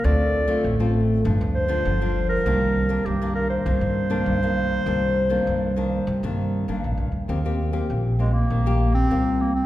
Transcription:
<<
  \new Staff \with { instrumentName = "Clarinet" } { \time 4/4 \key c \minor \tempo 4 = 99 d''4 r4. c''4~ c''16 bes'16~ | bes'4 g'8 bes'16 c''2~ c''16~ | c''2. r4 | \key ees \major r4. aes16 bes8. bes16 c'8. bes16 c'16 | }
  \new Staff \with { instrumentName = "Nylon-string guitar" } { \time 4/4 \key c \minor << { <a c' f'>8. <a c' f'>8 <a c' f'>8. <f b d'>8. <f b d'>8 <f d'>8. | <ees bes d'>8. <ees bes d'>8 <ees bes d'>8. <ees bes d'>8. <ees bes d'>8 <ees bes d'>8. | <ees bes d'>8 r16 <ees bes d'>8. <ees bes d'>8 r16 <ees bes d'>8. <ees bes d'>8. r16 | \key ees \major <bes c' g'>16 <bes c' g'>8 <bes c' g'>8. <bes c' g'>8. <bes c' g'>8. <bes c' g'>8. r16 | } \\ { d4 a,4 g,4 d4 | c4 g,4 c4 g,4 | c4 g,4 c4 g,4 | ees4 bes,4 ees4 bes,4 | } >> }
  \new Staff \with { instrumentName = "Upright bass" } { \clef bass \time 4/4 \key c \minor d,4 a,,4 g,,16 d,8. g,,4 | c,4 c,4 c,16 g,8. c,4 | c,4 c,4 c,16 g,8. g,,16 bes,,16 c,16 d,16 | \key ees \major ees,4 bes,,4 bes,,4 c,4 | }
>>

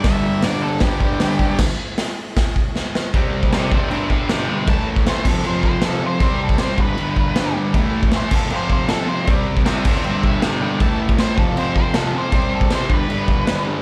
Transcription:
<<
  \new Staff \with { instrumentName = "Lead electric guitar" } { \time 4/4 \key g \lydian \tempo 4 = 156 e''4 d''8 a'8 g'2 | r1 | r4 <c'' e''>8 <g' e''>8 <g' e''>8 <e'' g''>8 <e'' g''>8 <e'' g''>8 | a''8 r8 c''8 a'8 c''8 c''8 a'8 c''8 |
c''8 a'8 c''8 b'2 r8 | r4 c''8 a'8 c''8 c''8 a'8 c''8 | r4 <c'' e''>8 <g' e''>8 <g' e''>8 <e'' g''>8 <e'' g''>8 <e'' g''>8 | a''8 r8 c''8 a'8 c''8 c''8 a'8 c''8 |
c''8 a'8 c''8 b'2 r8 | }
  \new Staff \with { instrumentName = "Distorted electric guitar" } { \clef bass \time 4/4 \key g \lydian <g, d g>4 <g, d g>4 <g, d g>8 <d g>8 <g, d g>8 <d g>8 | r1 | <c g c'>4 <c g c'>8 <g, d g>8 <g, d g>4 <g, d g>8 <g, d g>8 | <a, e a>4 <a, e a>8 <f, c f>8 <f, c f>4 <f, c f>8 <f, c f>8 |
<c g c'>4 <c g c'>8 <g, d g>8 <g, d g>4 <g, d g>8 <g, d g>8 | <a, e a>4 <a, e a>8 <f, c f>8 <f, c f>4 <f, c f>8 <f, c f>8 | <c g c'>4 <c g c'>8 <g, d g>8 <g, d g>4 <g, d g>8 <g, d g>8 | <a, e a>4 <a, e a>8 <f, c f>8 <f, c f>4 <f, c f>8 <f, c f>8 |
<c g c'>4 <c g c'>8 <g, d g>8 <g, d g>4 <g, d g>8 <g, d g>8 | }
  \new DrumStaff \with { instrumentName = "Drums" } \drummode { \time 4/4 <hho bd sn>4 <hho sn>4 <hho bd sn>8 bd8 <hho sn>8 bd8 | <cymc bd sn>4 <hho sn>4 <hho bd sn>8 bd8 sn8 sn8 | <cymc bd>8. bd16 <cymc sn>8 bd8 cymc8 bd8 <cymc sn>4 | <cymc bd>8. bd16 <cymc sn>8 <cymc bd>8 cymc8 bd8 <cymc sn>4 |
<cymc bd>8. bd16 <cymc sn>8 bd8 cymc8 bd8 <cymc sn>4 | <cymc bd>8. bd16 <cymc sn>8 <cymc bd>8 cymc8 bd8 <cymc sn>4 | <cymc bd>8. bd16 <cymc sn>8 <cymc bd>8 cymc8 bd8 <cymc sn>4 | <cymc bd>8. bd16 <cymc sn>8 bd8 cymc8 bd8 <cymc sn>4 |
<cymc bd>8. bd16 <cymc sn>8 bd8 cymc8 bd8 <cymc sn>4 | }
>>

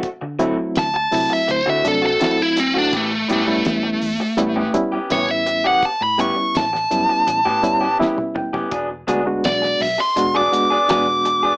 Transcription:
<<
  \new Staff \with { instrumentName = "Lead electric guitar" } { \time 4/4 \key a \mixolydian \tempo 4 = 83 r4 a''16 a''16 a''16 e''16 c''16 e''16 a'16 a'16 a'16 e'16 c'16 d'16 | a8 a2 r8 cis''16 e''8 fis''16 | a''16 b''16 cis'''8 a''2 r4 | r4 d''8 e''16 c'''8 d'''8. d'''4 | }
  \new Staff \with { instrumentName = "Clean electric guitar" } { \time 4/4 \key a \mixolydian r8 <e a c' fis'>16 r4. <e a c' fis'>16 r16 <a c' fis'>16 <e a c' fis'>16 r8 <a c' fis'>16 | <e b cis' g'>16 r16 <e b cis' g'>16 r4. <e b cis' g'>16 r16 <b cis' g'>16 <e b cis' g'>16 r8 <b cis' g'>16 | r8 <e b cis' g'>16 r4. <e b cis' g'>16 r16 <b cis' g'>16 <e b cis' g'>16 r8 <b cis' g'>16 | <fis b d' gis'>16 r16 <fis b d' gis'>16 r4. <fis b d' gis'>16 r16 <b d' gis'>16 <fis b d' gis'>16 r8 <b d' gis'>16 | }
  \new Staff \with { instrumentName = "Reed electric piano" } { \time 4/4 \key a \mixolydian r1 | r1 | r2 r8 cis''8 e''8 g''8 | r1 | }
  \new Staff \with { instrumentName = "Reed electric piano" } { \time 4/4 \key a \mixolydian r8 <fis a c' e'>8. r16 <fis a c' e'>8. r16 <fis a c' d'>16 r16 <fis a c' e'>4 | r8 <g b cis' e'>16 <g b cis' e'>8. r8 <g b cis' e'>16 r16 <g b cis' e'>16 r16 <g b cis' e'>4 | r8 <g b cis' e'>8. r16 <g b cis' e'>8. r16 <g b cis' e'>16 r16 <g b cis' e'>4 | r8 <gis b d' fis'>16 <gis b d' fis'>8. r8 <gis b d' fis'>16 r16 <gis b d' fis'>16 r16 <gis b d' fis'>4 | }
  \new Staff \with { instrumentName = "Fingered electric bass" } { \clef bass \time 4/4 \key a \mixolydian r16 d8 r16 d,8 c16 r16 d,16 d16 c,8 r4 | a,,8 g,,8 e,8 e,16 r16 a,,8 r8 a,,4~ | a,,16 a,8 r16 a,,8 fis,16 r16 a,,16 a,16 g,,8 r4 | e,,8 d,8 b,,8 b,,16 r16 e,,8 r8 e,,4 | }
  \new DrumStaff \with { instrumentName = "Drums" } \drummode { \time 4/4 <hh bd>8 hh8 <hh sn>8 hho8 hh8 hh8 <hh sn>8 hh8 | <hh bd>8 hh8 <hh sn>8 hho8 hh8 hh8 <hh sn>8 hh8 | <hh bd>8 hh8 <hh sn>16 sn16 hh8 hh8 hh8 sn16 tommh16 toml16 tomfh16 | <hh bd>8 hh8 <hh sn>16 sn16 hho8 hh8 hh8 <hh sn>8 hh8 | }
>>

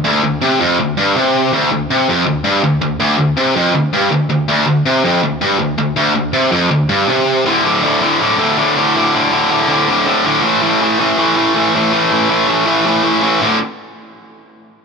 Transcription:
\new Staff \with { instrumentName = "Distorted electric guitar" } { \clef bass \time 4/4 \key d \minor \tempo 4 = 162 d,8 d,8 c8 f,8 d,8 g,8 c4 | d,8 d,8 c8 f,8 d,8 g,8 d,8 d,8 | d,8 d,8 c8 f,8 d,8 g,8 d,8 d,8 | d,8 d,8 c8 f,8 d,8 g,8 d,8 d,8 |
d,8 d,8 c8 f,8 d,8 g,8 c4 | \key a \minor <d, a, d>8 <d, a, d>8 <d, a, d>8 <d, a, d>8 <d, a, d>8 <d, a, d>8 <d, a, d>8 <d, a, d>8 | <d, a, d>8 <d, a, d>8 <d, a, d>8 <d, a, d>8 <d, a, d>8 <d, a, d>8 <d, a, d>8 <d, a, d>8 | <a, e a>8 <a, e a>8 <a, e a>8 <a, e a>8 <a, e a>8 <a, e a>8 <a, e a>8 <a, e a>8 |
<a, e a>8 <a, e a>8 <a, e a>8 <a, e a>8 <a, e a>8 <a, e a>8 <a, e a>8 <a, e a>8 | <d, a, d>8 r2. r8 | }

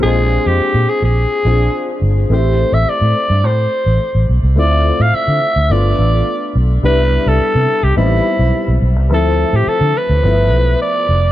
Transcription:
<<
  \new Staff \with { instrumentName = "Alto saxophone" } { \time 4/4 \key a \minor \tempo 4 = 106 aes'8. g'8. aes'16 aes'4.~ aes'16 r8 | c''8. e''16 d''4 c''4. r8 | d''8. f''16 e''4 d''4. r8 | b'8. a'4 g'16 e'4. r8 |
a'8. g'16 a'8 b'4. d''4 | }
  \new Staff \with { instrumentName = "Grand piano" } { \time 4/4 \key a \minor << { <bes g'>16 r2. r8. | r1 | r1 | r1 |
r1 | } \\ { <aes c' d' f'>2~ <aes c' d' f'>8 <c' d' f' aes'>4. | <a c' e' g'>1 | <a c' e' f'>2 <a b d' f'>2 | <g b d' e'>2 <g b c' ees' e'>2 |
<f a c' e'>2 <f a b e'>2 | } >> }
  \new Staff \with { instrumentName = "Fingered electric bass" } { \clef bass \time 4/4 \key a \minor bes,,8. f,16 r16 bes,16 r16 bes,,8 r16 bes,,8 r8 g,,8 | a,,8. a,,16 r16 a,16 r16 g,16 a,8 r16 a,,16 r16 a,,16 b,,16 c,16 | d,8. a,16 r16 d16 r16 d,16 g,,8 a,,8 r8 b,,8 | c,8. c,16 r16 c16 r16 c,16 a,,8 r16 b,,16 r16 b,,16 b,,16 c,16 |
d,8. a,16 r16 d16 r16 d,16 g,,8 b,,8 r8 f,,8 | }
>>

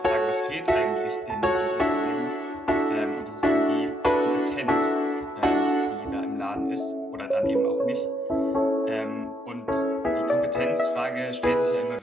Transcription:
<<
  \new Staff \with { instrumentName = "Synth pluck" } { \time 4/4 \key a \major \tempo 4 = 120 r1 | r1 | r1 | r4 fis''8 e''4 cis''8 b'8 cis''8~ |
cis''2~ cis''8 r4. | r8 d''4 e''2~ e''8 | }
  \new Staff \with { instrumentName = "Grand piano" } { \time 4/4 \key a \major << { r2 r8 a''8 fis''4 | r1 | r1 | r1 |
r1 | r1 | } \\ { <fis' a' cis''>8. r8 <fis' a' e''>4 r8 <fis' a' cis''>8. <d' e' fis' a' e''>8~ | <d' e' fis' a' e''>4 r16 <d' e' fis' a' e''>4 r8 <d' e' fis' a' e''>8. r8 | <d' e' fis' a' b'>8. r8 <d' e' fis' a' e''>4 r8 <d' e' fis' a' fis''>8. r8 | <cis' e' a' e''>8. r16 <cis' e' a' e''>4~ <cis' e' a' e''>16 r8 <cis' e' a' b'>4~ <cis' e' a' b'>16 |
r8 <cis' e' a' e''>16 r16 <cis' e' a' cis''>4~ <cis' e' a' cis''>16 r4 <cis' e' a' cis''>8 r16 | <b e' gis' e''>8. r16 <b e' gis' e''>4~ <b e' gis' e''>16 r8 <b e' gis' b'>4~ <b e' gis' b'>16 | } >> }
>>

